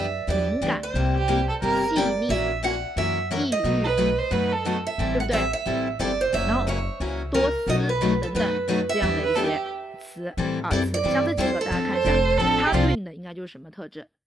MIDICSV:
0, 0, Header, 1, 6, 480
1, 0, Start_track
1, 0, Key_signature, 1, "minor"
1, 0, Tempo, 336323
1, 1356, Time_signature, 4, 2, 24, 8
1, 18491, End_track
2, 0, Start_track
2, 0, Title_t, "Steel-string acoustic guitar"
2, 0, Program_c, 0, 25
2, 0, Note_on_c, 0, 76, 73
2, 422, Note_off_c, 0, 76, 0
2, 431, Note_on_c, 0, 74, 74
2, 861, Note_off_c, 0, 74, 0
2, 1189, Note_on_c, 0, 72, 76
2, 2826, Note_on_c, 0, 74, 86
2, 2856, Note_off_c, 0, 72, 0
2, 3258, Note_off_c, 0, 74, 0
2, 3285, Note_on_c, 0, 76, 94
2, 3766, Note_off_c, 0, 76, 0
2, 3772, Note_on_c, 0, 78, 84
2, 4245, Note_off_c, 0, 78, 0
2, 4250, Note_on_c, 0, 76, 77
2, 4690, Note_off_c, 0, 76, 0
2, 5024, Note_on_c, 0, 75, 89
2, 6939, Note_off_c, 0, 75, 0
2, 6945, Note_on_c, 0, 76, 82
2, 7383, Note_off_c, 0, 76, 0
2, 7422, Note_on_c, 0, 78, 74
2, 7493, Note_off_c, 0, 78, 0
2, 7611, Note_on_c, 0, 76, 79
2, 7875, Note_off_c, 0, 76, 0
2, 7897, Note_on_c, 0, 76, 79
2, 8564, Note_off_c, 0, 76, 0
2, 8570, Note_on_c, 0, 74, 83
2, 8862, Note_on_c, 0, 72, 74
2, 8863, Note_off_c, 0, 74, 0
2, 9032, Note_off_c, 0, 72, 0
2, 9047, Note_on_c, 0, 76, 86
2, 9489, Note_off_c, 0, 76, 0
2, 9545, Note_on_c, 0, 73, 66
2, 10249, Note_off_c, 0, 73, 0
2, 10482, Note_on_c, 0, 70, 80
2, 10975, Note_off_c, 0, 70, 0
2, 10982, Note_on_c, 0, 75, 88
2, 11058, Note_off_c, 0, 75, 0
2, 11263, Note_on_c, 0, 71, 68
2, 11703, Note_off_c, 0, 71, 0
2, 11745, Note_on_c, 0, 69, 68
2, 11816, Note_off_c, 0, 69, 0
2, 11931, Note_on_c, 0, 71, 72
2, 12693, Note_on_c, 0, 76, 79
2, 12719, Note_off_c, 0, 71, 0
2, 14265, Note_off_c, 0, 76, 0
2, 15317, Note_on_c, 0, 74, 89
2, 15391, Note_off_c, 0, 74, 0
2, 15614, Note_on_c, 0, 74, 88
2, 16040, Note_off_c, 0, 74, 0
2, 16276, Note_on_c, 0, 72, 85
2, 16556, Note_off_c, 0, 72, 0
2, 16568, Note_on_c, 0, 69, 75
2, 18411, Note_off_c, 0, 69, 0
2, 18491, End_track
3, 0, Start_track
3, 0, Title_t, "Violin"
3, 0, Program_c, 1, 40
3, 1646, Note_on_c, 1, 67, 77
3, 2092, Note_off_c, 1, 67, 0
3, 2119, Note_on_c, 1, 69, 77
3, 2206, Note_off_c, 1, 69, 0
3, 2307, Note_on_c, 1, 70, 89
3, 2669, Note_off_c, 1, 70, 0
3, 5478, Note_on_c, 1, 71, 80
3, 5969, Note_on_c, 1, 72, 77
3, 5990, Note_off_c, 1, 71, 0
3, 6154, Note_on_c, 1, 71, 84
3, 6175, Note_off_c, 1, 72, 0
3, 6449, Note_on_c, 1, 69, 75
3, 6470, Note_off_c, 1, 71, 0
3, 6783, Note_off_c, 1, 69, 0
3, 13174, Note_on_c, 1, 71, 82
3, 13346, Note_on_c, 1, 69, 79
3, 13367, Note_off_c, 1, 71, 0
3, 13498, Note_off_c, 1, 69, 0
3, 13504, Note_on_c, 1, 67, 66
3, 13816, Note_off_c, 1, 67, 0
3, 17009, Note_on_c, 1, 72, 96
3, 17661, Note_on_c, 1, 69, 93
3, 17683, Note_off_c, 1, 72, 0
3, 18068, Note_on_c, 1, 67, 80
3, 18089, Note_off_c, 1, 69, 0
3, 18178, Note_on_c, 1, 65, 80
3, 18199, Note_off_c, 1, 67, 0
3, 18491, Note_off_c, 1, 65, 0
3, 18491, End_track
4, 0, Start_track
4, 0, Title_t, "Steel-string acoustic guitar"
4, 0, Program_c, 2, 25
4, 388, Note_on_c, 2, 52, 64
4, 399, Note_on_c, 2, 55, 67
4, 401, Note_on_c, 2, 62, 57
4, 405, Note_on_c, 2, 64, 66
4, 408, Note_on_c, 2, 71, 60
4, 684, Note_off_c, 2, 52, 0
4, 689, Note_off_c, 2, 55, 0
4, 690, Note_off_c, 2, 62, 0
4, 692, Note_off_c, 2, 64, 0
4, 693, Note_off_c, 2, 71, 0
4, 880, Note_on_c, 2, 52, 77
4, 885, Note_on_c, 2, 55, 73
4, 886, Note_on_c, 2, 62, 69
4, 893, Note_on_c, 2, 71, 71
4, 894, Note_on_c, 2, 64, 67
4, 1033, Note_off_c, 2, 52, 0
4, 1035, Note_off_c, 2, 55, 0
4, 1036, Note_off_c, 2, 62, 0
4, 1039, Note_off_c, 2, 71, 0
4, 1040, Note_off_c, 2, 64, 0
4, 1360, Note_on_c, 2, 48, 60
4, 1360, Note_on_c, 2, 55, 52
4, 1365, Note_on_c, 2, 58, 59
4, 1368, Note_on_c, 2, 64, 56
4, 1369, Note_on_c, 2, 67, 66
4, 1649, Note_off_c, 2, 55, 0
4, 1650, Note_off_c, 2, 48, 0
4, 1652, Note_off_c, 2, 58, 0
4, 1654, Note_off_c, 2, 64, 0
4, 1654, Note_off_c, 2, 67, 0
4, 1828, Note_on_c, 2, 48, 70
4, 1833, Note_on_c, 2, 55, 68
4, 1834, Note_on_c, 2, 58, 74
4, 1837, Note_on_c, 2, 67, 79
4, 1840, Note_on_c, 2, 64, 67
4, 1987, Note_off_c, 2, 48, 0
4, 1989, Note_off_c, 2, 55, 0
4, 1990, Note_off_c, 2, 58, 0
4, 1991, Note_off_c, 2, 67, 0
4, 1993, Note_off_c, 2, 64, 0
4, 2324, Note_on_c, 2, 48, 57
4, 2328, Note_on_c, 2, 55, 57
4, 2336, Note_on_c, 2, 58, 66
4, 2337, Note_on_c, 2, 64, 70
4, 2345, Note_on_c, 2, 67, 64
4, 2612, Note_off_c, 2, 48, 0
4, 2614, Note_off_c, 2, 55, 0
4, 2618, Note_off_c, 2, 58, 0
4, 2618, Note_off_c, 2, 64, 0
4, 2622, Note_off_c, 2, 67, 0
4, 2814, Note_on_c, 2, 55, 71
4, 2819, Note_on_c, 2, 48, 75
4, 2821, Note_on_c, 2, 58, 75
4, 2822, Note_on_c, 2, 67, 76
4, 2827, Note_on_c, 2, 64, 82
4, 2960, Note_off_c, 2, 55, 0
4, 2962, Note_off_c, 2, 48, 0
4, 2964, Note_off_c, 2, 58, 0
4, 2964, Note_off_c, 2, 67, 0
4, 2966, Note_off_c, 2, 64, 0
4, 3294, Note_on_c, 2, 52, 56
4, 3299, Note_on_c, 2, 58, 69
4, 3305, Note_on_c, 2, 61, 63
4, 3308, Note_on_c, 2, 66, 58
4, 3311, Note_on_c, 2, 70, 65
4, 3577, Note_off_c, 2, 52, 0
4, 3579, Note_off_c, 2, 58, 0
4, 3582, Note_off_c, 2, 61, 0
4, 3584, Note_off_c, 2, 66, 0
4, 3586, Note_off_c, 2, 70, 0
4, 3771, Note_on_c, 2, 52, 75
4, 3775, Note_on_c, 2, 58, 67
4, 3778, Note_on_c, 2, 66, 74
4, 3781, Note_on_c, 2, 61, 70
4, 3788, Note_on_c, 2, 70, 74
4, 3919, Note_off_c, 2, 52, 0
4, 3920, Note_off_c, 2, 58, 0
4, 3922, Note_off_c, 2, 66, 0
4, 3924, Note_off_c, 2, 61, 0
4, 3927, Note_off_c, 2, 70, 0
4, 4248, Note_on_c, 2, 52, 63
4, 4251, Note_on_c, 2, 61, 61
4, 4254, Note_on_c, 2, 58, 62
4, 4260, Note_on_c, 2, 66, 67
4, 4263, Note_on_c, 2, 70, 66
4, 4534, Note_off_c, 2, 52, 0
4, 4535, Note_off_c, 2, 61, 0
4, 4537, Note_off_c, 2, 58, 0
4, 4540, Note_off_c, 2, 66, 0
4, 4542, Note_off_c, 2, 70, 0
4, 4734, Note_on_c, 2, 52, 68
4, 4742, Note_on_c, 2, 70, 87
4, 4743, Note_on_c, 2, 58, 75
4, 4744, Note_on_c, 2, 61, 81
4, 4745, Note_on_c, 2, 66, 73
4, 4880, Note_off_c, 2, 52, 0
4, 4884, Note_off_c, 2, 70, 0
4, 4885, Note_off_c, 2, 58, 0
4, 4885, Note_off_c, 2, 61, 0
4, 4885, Note_off_c, 2, 66, 0
4, 5207, Note_on_c, 2, 47, 57
4, 5209, Note_on_c, 2, 54, 58
4, 5209, Note_on_c, 2, 57, 57
4, 5211, Note_on_c, 2, 63, 67
4, 5212, Note_on_c, 2, 71, 70
4, 5214, Note_on_c, 2, 66, 64
4, 5494, Note_off_c, 2, 47, 0
4, 5495, Note_off_c, 2, 54, 0
4, 5495, Note_off_c, 2, 57, 0
4, 5495, Note_off_c, 2, 63, 0
4, 5496, Note_off_c, 2, 71, 0
4, 5497, Note_off_c, 2, 66, 0
4, 5688, Note_on_c, 2, 54, 66
4, 5690, Note_on_c, 2, 47, 70
4, 5692, Note_on_c, 2, 57, 70
4, 5693, Note_on_c, 2, 63, 79
4, 5696, Note_on_c, 2, 66, 76
4, 5704, Note_on_c, 2, 71, 83
4, 5837, Note_off_c, 2, 54, 0
4, 5838, Note_off_c, 2, 47, 0
4, 5839, Note_off_c, 2, 57, 0
4, 5840, Note_off_c, 2, 63, 0
4, 5841, Note_off_c, 2, 66, 0
4, 5845, Note_off_c, 2, 71, 0
4, 6159, Note_on_c, 2, 54, 58
4, 6160, Note_on_c, 2, 47, 60
4, 6165, Note_on_c, 2, 63, 55
4, 6168, Note_on_c, 2, 57, 66
4, 6169, Note_on_c, 2, 66, 68
4, 6175, Note_on_c, 2, 71, 77
4, 6450, Note_off_c, 2, 47, 0
4, 6450, Note_off_c, 2, 54, 0
4, 6453, Note_off_c, 2, 63, 0
4, 6454, Note_off_c, 2, 57, 0
4, 6455, Note_off_c, 2, 66, 0
4, 6458, Note_off_c, 2, 71, 0
4, 6634, Note_on_c, 2, 47, 70
4, 6640, Note_on_c, 2, 54, 76
4, 6644, Note_on_c, 2, 57, 73
4, 6645, Note_on_c, 2, 63, 73
4, 6649, Note_on_c, 2, 66, 76
4, 6650, Note_on_c, 2, 71, 79
4, 6791, Note_off_c, 2, 47, 0
4, 6793, Note_off_c, 2, 54, 0
4, 6795, Note_off_c, 2, 57, 0
4, 6796, Note_off_c, 2, 63, 0
4, 6798, Note_off_c, 2, 66, 0
4, 6798, Note_off_c, 2, 71, 0
4, 7124, Note_on_c, 2, 55, 58
4, 7126, Note_on_c, 2, 52, 56
4, 7132, Note_on_c, 2, 64, 58
4, 7136, Note_on_c, 2, 60, 58
4, 7140, Note_on_c, 2, 69, 71
4, 7413, Note_off_c, 2, 52, 0
4, 7413, Note_off_c, 2, 55, 0
4, 7417, Note_off_c, 2, 64, 0
4, 7419, Note_off_c, 2, 60, 0
4, 7420, Note_off_c, 2, 69, 0
4, 7582, Note_on_c, 2, 52, 66
4, 7588, Note_on_c, 2, 55, 73
4, 7592, Note_on_c, 2, 60, 64
4, 7598, Note_on_c, 2, 64, 82
4, 7600, Note_on_c, 2, 69, 80
4, 7744, Note_off_c, 2, 52, 0
4, 7747, Note_off_c, 2, 55, 0
4, 7750, Note_off_c, 2, 60, 0
4, 7752, Note_off_c, 2, 64, 0
4, 7754, Note_off_c, 2, 69, 0
4, 8092, Note_on_c, 2, 55, 55
4, 8099, Note_on_c, 2, 52, 62
4, 8101, Note_on_c, 2, 64, 61
4, 8102, Note_on_c, 2, 60, 65
4, 8111, Note_on_c, 2, 69, 61
4, 8377, Note_off_c, 2, 55, 0
4, 8380, Note_off_c, 2, 52, 0
4, 8381, Note_off_c, 2, 64, 0
4, 8382, Note_off_c, 2, 60, 0
4, 8386, Note_off_c, 2, 69, 0
4, 8565, Note_on_c, 2, 52, 70
4, 8570, Note_on_c, 2, 60, 73
4, 8575, Note_on_c, 2, 55, 69
4, 8577, Note_on_c, 2, 64, 82
4, 8585, Note_on_c, 2, 69, 75
4, 8716, Note_off_c, 2, 52, 0
4, 8719, Note_off_c, 2, 60, 0
4, 8721, Note_off_c, 2, 55, 0
4, 8722, Note_off_c, 2, 64, 0
4, 8726, Note_off_c, 2, 69, 0
4, 9042, Note_on_c, 2, 54, 50
4, 9047, Note_on_c, 2, 61, 55
4, 9052, Note_on_c, 2, 64, 62
4, 9055, Note_on_c, 2, 70, 73
4, 9332, Note_off_c, 2, 54, 0
4, 9334, Note_off_c, 2, 61, 0
4, 9337, Note_off_c, 2, 64, 0
4, 9338, Note_off_c, 2, 70, 0
4, 9527, Note_on_c, 2, 54, 75
4, 9529, Note_on_c, 2, 61, 73
4, 9529, Note_on_c, 2, 64, 75
4, 9538, Note_on_c, 2, 70, 81
4, 9677, Note_off_c, 2, 54, 0
4, 9678, Note_off_c, 2, 64, 0
4, 9679, Note_off_c, 2, 61, 0
4, 9683, Note_off_c, 2, 70, 0
4, 10002, Note_on_c, 2, 54, 61
4, 10010, Note_on_c, 2, 64, 65
4, 10011, Note_on_c, 2, 61, 59
4, 10015, Note_on_c, 2, 70, 66
4, 10292, Note_off_c, 2, 54, 0
4, 10296, Note_off_c, 2, 64, 0
4, 10297, Note_off_c, 2, 61, 0
4, 10299, Note_off_c, 2, 70, 0
4, 10479, Note_on_c, 2, 54, 64
4, 10483, Note_on_c, 2, 61, 70
4, 10486, Note_on_c, 2, 64, 66
4, 10486, Note_on_c, 2, 70, 80
4, 10634, Note_off_c, 2, 54, 0
4, 10636, Note_off_c, 2, 61, 0
4, 10637, Note_off_c, 2, 64, 0
4, 10637, Note_off_c, 2, 70, 0
4, 10947, Note_on_c, 2, 47, 60
4, 10953, Note_on_c, 2, 54, 65
4, 10956, Note_on_c, 2, 57, 55
4, 10958, Note_on_c, 2, 63, 66
4, 10958, Note_on_c, 2, 66, 66
4, 10960, Note_on_c, 2, 71, 55
4, 11245, Note_off_c, 2, 47, 0
4, 11248, Note_off_c, 2, 54, 0
4, 11249, Note_off_c, 2, 57, 0
4, 11250, Note_off_c, 2, 63, 0
4, 11250, Note_off_c, 2, 66, 0
4, 11252, Note_off_c, 2, 71, 0
4, 11429, Note_on_c, 2, 47, 80
4, 11430, Note_on_c, 2, 54, 76
4, 11431, Note_on_c, 2, 63, 81
4, 11435, Note_on_c, 2, 57, 76
4, 11435, Note_on_c, 2, 66, 77
4, 11439, Note_on_c, 2, 71, 82
4, 11589, Note_off_c, 2, 47, 0
4, 11590, Note_off_c, 2, 54, 0
4, 11590, Note_off_c, 2, 63, 0
4, 11592, Note_off_c, 2, 57, 0
4, 11592, Note_off_c, 2, 66, 0
4, 11594, Note_off_c, 2, 71, 0
4, 11918, Note_on_c, 2, 54, 59
4, 11922, Note_on_c, 2, 47, 72
4, 11923, Note_on_c, 2, 57, 60
4, 11928, Note_on_c, 2, 66, 74
4, 11929, Note_on_c, 2, 63, 67
4, 11937, Note_on_c, 2, 71, 64
4, 12211, Note_off_c, 2, 54, 0
4, 12213, Note_off_c, 2, 47, 0
4, 12213, Note_off_c, 2, 57, 0
4, 12216, Note_off_c, 2, 63, 0
4, 12216, Note_off_c, 2, 66, 0
4, 12220, Note_off_c, 2, 71, 0
4, 12408, Note_on_c, 2, 47, 69
4, 12412, Note_on_c, 2, 54, 70
4, 12419, Note_on_c, 2, 63, 76
4, 12421, Note_on_c, 2, 71, 68
4, 12422, Note_on_c, 2, 57, 78
4, 12427, Note_on_c, 2, 66, 77
4, 12559, Note_off_c, 2, 47, 0
4, 12561, Note_off_c, 2, 54, 0
4, 12564, Note_off_c, 2, 63, 0
4, 12565, Note_off_c, 2, 71, 0
4, 12566, Note_off_c, 2, 57, 0
4, 12568, Note_off_c, 2, 66, 0
4, 12884, Note_on_c, 2, 52, 64
4, 12896, Note_on_c, 2, 62, 62
4, 12897, Note_on_c, 2, 55, 60
4, 12903, Note_on_c, 2, 64, 66
4, 12906, Note_on_c, 2, 71, 61
4, 13174, Note_off_c, 2, 52, 0
4, 13180, Note_off_c, 2, 62, 0
4, 13181, Note_off_c, 2, 55, 0
4, 13184, Note_off_c, 2, 64, 0
4, 13185, Note_off_c, 2, 71, 0
4, 13365, Note_on_c, 2, 52, 67
4, 13376, Note_on_c, 2, 62, 66
4, 13377, Note_on_c, 2, 55, 74
4, 13381, Note_on_c, 2, 71, 78
4, 13383, Note_on_c, 2, 64, 70
4, 13517, Note_off_c, 2, 52, 0
4, 13523, Note_off_c, 2, 62, 0
4, 13524, Note_off_c, 2, 55, 0
4, 13526, Note_off_c, 2, 71, 0
4, 13527, Note_off_c, 2, 64, 0
4, 14806, Note_on_c, 2, 52, 54
4, 14814, Note_on_c, 2, 55, 73
4, 14814, Note_on_c, 2, 64, 64
4, 14815, Note_on_c, 2, 60, 59
4, 14818, Note_on_c, 2, 69, 65
4, 15095, Note_off_c, 2, 52, 0
4, 15099, Note_off_c, 2, 55, 0
4, 15099, Note_off_c, 2, 60, 0
4, 15099, Note_off_c, 2, 64, 0
4, 15101, Note_off_c, 2, 69, 0
4, 15279, Note_on_c, 2, 52, 71
4, 15279, Note_on_c, 2, 55, 82
4, 15282, Note_on_c, 2, 60, 87
4, 15286, Note_on_c, 2, 69, 81
4, 15290, Note_on_c, 2, 64, 77
4, 15435, Note_off_c, 2, 52, 0
4, 15435, Note_off_c, 2, 55, 0
4, 15436, Note_off_c, 2, 60, 0
4, 15438, Note_off_c, 2, 69, 0
4, 15440, Note_off_c, 2, 64, 0
4, 15748, Note_on_c, 2, 52, 61
4, 15751, Note_on_c, 2, 55, 60
4, 15752, Note_on_c, 2, 60, 69
4, 15753, Note_on_c, 2, 64, 63
4, 15765, Note_on_c, 2, 69, 74
4, 16046, Note_off_c, 2, 52, 0
4, 16047, Note_off_c, 2, 55, 0
4, 16048, Note_off_c, 2, 60, 0
4, 16049, Note_off_c, 2, 64, 0
4, 16055, Note_off_c, 2, 69, 0
4, 16233, Note_on_c, 2, 52, 73
4, 16238, Note_on_c, 2, 60, 76
4, 16240, Note_on_c, 2, 55, 72
4, 16245, Note_on_c, 2, 69, 83
4, 16249, Note_on_c, 2, 64, 79
4, 16392, Note_off_c, 2, 52, 0
4, 16394, Note_off_c, 2, 60, 0
4, 16395, Note_off_c, 2, 55, 0
4, 16398, Note_off_c, 2, 69, 0
4, 16399, Note_off_c, 2, 64, 0
4, 16717, Note_on_c, 2, 60, 68
4, 16718, Note_on_c, 2, 53, 55
4, 16726, Note_on_c, 2, 62, 64
4, 16732, Note_on_c, 2, 69, 66
4, 17010, Note_off_c, 2, 60, 0
4, 17011, Note_off_c, 2, 53, 0
4, 17015, Note_off_c, 2, 62, 0
4, 17018, Note_off_c, 2, 69, 0
4, 17202, Note_on_c, 2, 53, 69
4, 17208, Note_on_c, 2, 60, 82
4, 17209, Note_on_c, 2, 62, 73
4, 17212, Note_on_c, 2, 69, 76
4, 17356, Note_off_c, 2, 53, 0
4, 17358, Note_off_c, 2, 60, 0
4, 17359, Note_off_c, 2, 62, 0
4, 17361, Note_off_c, 2, 69, 0
4, 17695, Note_on_c, 2, 53, 71
4, 17703, Note_on_c, 2, 60, 66
4, 17703, Note_on_c, 2, 69, 77
4, 17710, Note_on_c, 2, 62, 77
4, 17979, Note_off_c, 2, 53, 0
4, 17983, Note_off_c, 2, 60, 0
4, 17983, Note_off_c, 2, 69, 0
4, 17986, Note_off_c, 2, 62, 0
4, 18163, Note_on_c, 2, 53, 73
4, 18176, Note_on_c, 2, 60, 72
4, 18177, Note_on_c, 2, 69, 88
4, 18182, Note_on_c, 2, 62, 85
4, 18316, Note_off_c, 2, 53, 0
4, 18322, Note_off_c, 2, 60, 0
4, 18323, Note_off_c, 2, 69, 0
4, 18325, Note_off_c, 2, 62, 0
4, 18491, End_track
5, 0, Start_track
5, 0, Title_t, "Steel-string acoustic guitar"
5, 0, Program_c, 3, 25
5, 400, Note_on_c, 3, 59, 58
5, 409, Note_on_c, 3, 67, 71
5, 690, Note_off_c, 3, 59, 0
5, 694, Note_off_c, 3, 67, 0
5, 887, Note_on_c, 3, 59, 81
5, 892, Note_on_c, 3, 67, 81
5, 1036, Note_off_c, 3, 59, 0
5, 1039, Note_off_c, 3, 67, 0
5, 9028, Note_on_c, 3, 49, 66
5, 9028, Note_on_c, 3, 52, 55
5, 9034, Note_on_c, 3, 58, 68
5, 9046, Note_on_c, 3, 66, 71
5, 9325, Note_off_c, 3, 49, 0
5, 9325, Note_off_c, 3, 52, 0
5, 9328, Note_off_c, 3, 58, 0
5, 9334, Note_off_c, 3, 66, 0
5, 9517, Note_on_c, 3, 49, 72
5, 9518, Note_on_c, 3, 52, 75
5, 9523, Note_on_c, 3, 58, 78
5, 9536, Note_on_c, 3, 66, 89
5, 9673, Note_off_c, 3, 49, 0
5, 9673, Note_off_c, 3, 52, 0
5, 9675, Note_off_c, 3, 58, 0
5, 9682, Note_off_c, 3, 66, 0
5, 9996, Note_on_c, 3, 49, 59
5, 9997, Note_on_c, 3, 52, 62
5, 10005, Note_on_c, 3, 58, 66
5, 10012, Note_on_c, 3, 66, 68
5, 10289, Note_off_c, 3, 49, 0
5, 10290, Note_off_c, 3, 52, 0
5, 10294, Note_off_c, 3, 58, 0
5, 10297, Note_off_c, 3, 66, 0
5, 10479, Note_on_c, 3, 52, 72
5, 10480, Note_on_c, 3, 49, 83
5, 10489, Note_on_c, 3, 58, 85
5, 10490, Note_on_c, 3, 66, 87
5, 10634, Note_off_c, 3, 49, 0
5, 10634, Note_off_c, 3, 52, 0
5, 10639, Note_off_c, 3, 58, 0
5, 10639, Note_off_c, 3, 66, 0
5, 12888, Note_on_c, 3, 59, 72
5, 12894, Note_on_c, 3, 67, 72
5, 13176, Note_off_c, 3, 59, 0
5, 13179, Note_off_c, 3, 67, 0
5, 13359, Note_on_c, 3, 59, 70
5, 13370, Note_on_c, 3, 67, 91
5, 13515, Note_off_c, 3, 59, 0
5, 13520, Note_off_c, 3, 67, 0
5, 18491, End_track
6, 0, Start_track
6, 0, Title_t, "Upright bass"
6, 0, Program_c, 4, 32
6, 0, Note_on_c, 4, 42, 71
6, 316, Note_off_c, 4, 42, 0
6, 392, Note_on_c, 4, 40, 67
6, 802, Note_off_c, 4, 40, 0
6, 874, Note_on_c, 4, 38, 64
6, 1283, Note_off_c, 4, 38, 0
6, 1343, Note_on_c, 4, 36, 82
6, 2116, Note_off_c, 4, 36, 0
6, 2313, Note_on_c, 4, 31, 73
6, 3082, Note_off_c, 4, 31, 0
6, 3267, Note_on_c, 4, 34, 78
6, 4039, Note_off_c, 4, 34, 0
6, 4229, Note_on_c, 4, 42, 68
6, 5000, Note_off_c, 4, 42, 0
6, 5191, Note_on_c, 4, 35, 80
6, 5962, Note_off_c, 4, 35, 0
6, 6148, Note_on_c, 4, 42, 68
6, 6920, Note_off_c, 4, 42, 0
6, 7111, Note_on_c, 4, 33, 77
6, 7881, Note_off_c, 4, 33, 0
6, 8083, Note_on_c, 4, 33, 66
6, 8489, Note_off_c, 4, 33, 0
6, 8556, Note_on_c, 4, 31, 75
6, 8965, Note_off_c, 4, 31, 0
6, 9037, Note_on_c, 4, 30, 75
6, 9805, Note_off_c, 4, 30, 0
6, 9992, Note_on_c, 4, 37, 75
6, 10763, Note_off_c, 4, 37, 0
6, 10941, Note_on_c, 4, 35, 75
6, 11717, Note_off_c, 4, 35, 0
6, 11909, Note_on_c, 4, 42, 71
6, 12682, Note_off_c, 4, 42, 0
6, 12871, Note_on_c, 4, 40, 80
6, 13643, Note_off_c, 4, 40, 0
6, 14804, Note_on_c, 4, 45, 73
6, 15268, Note_off_c, 4, 45, 0
6, 15286, Note_on_c, 4, 42, 85
6, 15749, Note_off_c, 4, 42, 0
6, 15760, Note_on_c, 4, 43, 73
6, 16226, Note_off_c, 4, 43, 0
6, 16234, Note_on_c, 4, 40, 89
6, 16696, Note_off_c, 4, 40, 0
6, 16705, Note_on_c, 4, 41, 81
6, 17177, Note_off_c, 4, 41, 0
6, 17195, Note_on_c, 4, 29, 87
6, 17662, Note_off_c, 4, 29, 0
6, 17668, Note_on_c, 4, 33, 68
6, 18139, Note_off_c, 4, 33, 0
6, 18159, Note_on_c, 4, 36, 82
6, 18491, Note_off_c, 4, 36, 0
6, 18491, End_track
0, 0, End_of_file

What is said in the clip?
敏感、细腻、抑郁，对不对？然后多思等等这样的一些词啊词，像这几个大家看一下，它对应的应该就是什么特质？